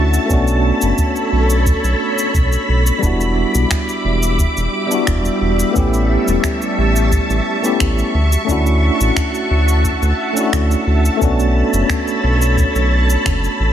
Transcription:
Already playing: D2 A3 C#4 D4 E4 F#4 E5 A5 C#6
0.14 shaker
0.26 A3 B3 C#4
0.30 B1 D4 F#4 A4 C#5 B5, kick, shaker
0.47 shaker
0.81 F#1, shaker
0.98 kick, shaker
1.16 shaker
1.32 B1
1.50 shaker
1.66 kick, shaker
1.84 B1, shaker
2.18 shaker
2.34 B1, kick, shaker
2.52 shaker
2.69 B1
2.86 shaker
2.99 E1 G3 B3 D4 E5 D6, kick
3.03 E4 F#4, shaker
3.21 shaker
3.54 B1, shaker
3.71 finger snap, kick, shaker
3.89 shaker
4.05 E1
4.23 shaker
4.39 kick, shaker
4.57 E1, shaker
4.87 G3 B3 D4
4.91 E4 F#4, shaker
5.07 E1, finger snap, kick, shaker
5.25 shaker
5.41 E1
5.59 shaker
5.71 A3 B3 C#4
5.75 A1 E4 G4 A5 C#6, kick, shaker
5.94 shaker
6.28 E1, shaker
6.44 finger snap, kick, shaker
6.62 shaker
6.78 A1
6.96 shaker
7.12 kick, shaker
7.30 A1, shaker
7.62 A3 B3 C#4 E4 G4, shaker
7.80 A1, finger snap, kick, shaker
7.98 shaker
8.14 D2 F#4 A5
8.32 shaker
8.45 D2 A3 C#4 D4, kick
8.49 E4 F#4, shaker
8.66 shaker
9.00 A1, shaker
9.16 finger snap, kick, shaker
9.34 shaker
9.51 D2
9.68 shaker
9.85 kick, shaker
10.02 D2, shaker
10.33 A3 C#4, shaker
10.37 D4 E4 F#4
10.53 D2, finger snap, kick, shaker
10.71 shaker
10.87 D2
11.05 shaker
11.17 A3 B3 C#4
11.21 B1 D4 F#4 A4 C#5 B5, kick, shaker
11.40 shaker
11.73 F#1, shaker
11.89 finger snap, kick, shaker
12.08 shaker
12.23 B1
12.42 shaker
12.57 kick, shaker
12.75 B1, shaker
13.10 shaker
13.26 F#1, finger snap, kick, shaker
13.44 shaker
13.60 A1

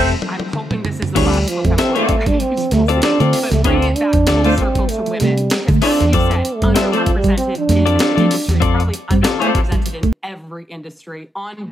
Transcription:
Already playing: F1 E3 G3 A3 C4 G4 A4 E5
0.22 high tom
0.40 high tom
0.53 mid tom
0.71 mid tom
0.85 floor tom
1.02 floor tom
1.15 D2 G3 C4 D4 F4 A4 D5, kick, closed hi-hat, crash
1.34 closed hi-hat
1.47 F3, muted clean electric guitar stroke, closed hi-hat
1.65 F2 A3 C4, kick, closed hi-hat
1.78 C4 F4 A4 E5, snare, closed hi-hat
1.95 A3 C4 F4 A4 C5 D5, closed hi-hat
2.09 kick, closed hi-hat
2.26 G3 D4, kick, closed hi-hat
2.40 C4, muted clean electric guitar stroke, closed hi-hat
2.57 F3, closed hi-hat
2.71 D2 A3, snare, closed hi-hat
2.88 C4 F4 A4 D5, closed hi-hat
3.02 C4 D4 F4 A4 D5, snare, closed hi-hat
3.20 D3 A3 C4 F4 A4 D5, closed hi-hat
3.33 muted clean electric guitar stroke, open hi-hat
3.51 C#2 F3 A3, snare, closed hi-hat
3.64 D2 C4 D4 F4 A4 D5, kick, closed hi-hat
3.82 closed hi-hat
3.96 D4, muted clean electric guitar stroke, closed hi-hat
4.13 F2 C4, kick, closed hi-hat
4.27 D2 C4 F4 A4 D5, snare, closed hi-hat
4.44 A3 C4 F4 A4 C5 D5, closed hi-hat
4.58 C4, kick, closed hi-hat
4.75 G3, kick, closed hi-hat
4.89 A3, muted clean electric guitar stroke, closed hi-hat
5.06 F3, closed hi-hat
5.20 C3 G3 A3, snare, closed hi-hat
5.38 closed hi-hat
5.50 snare, closed hi-hat
5.68 D3 A3, kick, closed hi-hat
5.82 C4 D4 F4 A4 D5, open hi-hat
6.00 E2 F3, snare, closed hi-hat
6.12 F2 F3 C4 F4 A4 D5, kick, closed hi-hat
6.31 C4, closed hi-hat
6.45 muted clean electric guitar stroke, closed hi-hat
6.55 A3
6.62 G2 C4, kick, closed hi-hat
6.74 G3 C4 F4 A4 E5, snare, closed hi-hat
6.92 A3 C4 F4 A4 C5 D5, closed hi-hat
6.96 F3
7.06 muted clean electric guitar stroke, kick, closed hi-hat
7.17 G3
7.24 G3, kick, closed hi-hat
7.37 C4, closed hi-hat
7.55 F3 D4, closed hi-hat
7.69 F2 A3, snare, closed hi-hat
7.86 C4 F4 A4 D5, closed hi-hat
7.99 C4 F4 A4 D5, snare, closed hi-hat
8.16 F3 A3 C4 F4 A4 D5, closed hi-hat
8.31 muted clean electric guitar stroke, open hi-hat
8.48 E2 F3, snare, closed hi-hat
8.60 F2 F3 C4 F4 A4 D5, kick, closed hi-hat
8.80 closed hi-hat
8.93 muted clean electric guitar stroke, closed hi-hat
9.10 G2 C4, kick, closed hi-hat
9.23 C4 F4 A4 D5, snare, closed hi-hat
9.40 A3 C4 F4 A4 C5 D5, closed hi-hat
9.55 muted clean electric guitar stroke, kick, closed hi-hat
9.72 G3, kick, closed hi-hat
9.86 muted clean electric guitar stroke, closed hi-hat
10.03 A3, kick, closed hi-hat

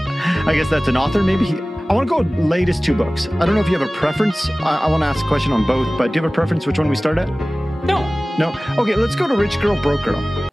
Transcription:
Already playing: F3 G#3 C4 C#4 G#4
0.07 C#3 C#5
0.35 F#1 F#3 A#3 D#4 G#4
0.49 F1
0.63 F#1 C#5
1.04 A#1 F#3 A#3 D#4 F4
1.19 F#1
1.32 F#3 A#3 D#4 F4
1.76 muted fingered electric bass stroke
1.90 F#2
2.18 F2
2.32 F#2 D#5
2.60 F#1 G#5
2.74 D2
2.88 D#2 F#3 C#4 F4 G#4
3.31 F#2 F#3 C#4 F4 G#4
3.45 D#2 F#3 C#4 F4 A#4 C#5
4.02 F5, muted fingered electric bass stroke
4.16 D#3
4.30 D#5
4.44 D#2
4.59 D#3 C#5
4.87 D#2
5.01 G1
5.14 G#1 F#3 C4 D#4 G#4 C5
5.57 C2 F#3 C4 D#4 F#4
5.72 G#1
5.85 F#3 B3 D#4 G#4
5.92 C4
6.28 muted fingered electric bass stroke
6.42 G#2
6.56 A#5
6.69 F#2 F#5
6.84 G#2 D#4 C5 F#5
6.98 A#4
7.12 G#1
7.26 C2 C4 G#4
7.39 C#2 F3 C4 C#4 G#4
7.82 F2 F3 C4 C#4 G#4
7.96 C#2 E3 C4 C#4 G#4
8.03 F3
8.53 D#5, muted fingered electric bass stroke
8.68 C#3
8.95 C#2
9.09 C#3
9.37 F#1 F#3 A#3 D#4 G#4 C#5
9.52 F1
9.66 F#1 D#5
10.08 A#1 F#3 A#3 D#4 G#4
10.22 F#1
10.36 F#3 A#3 D#4 G#4

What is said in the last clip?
i guess that's an author maybe. I want to go latest two books. I don't know if you have a preference. I, I want to ask a question on both, but do you have a preference which one we start at? No, no. Okay, let's go to Rich Girl, Broke Girl.